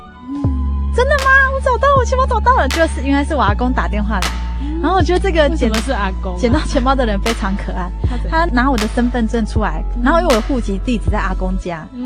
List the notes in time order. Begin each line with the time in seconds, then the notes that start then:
0.44 C#2
1.20 clap
1.96 C#2
2.72 clap
3.48 A#1
4.24 clap
5.00 A#1
5.76 clap
6.52 G#1
7.28 clap
8.04 G#1
8.80 clap
9.56 F#1
10.31 clap
11.07 F#1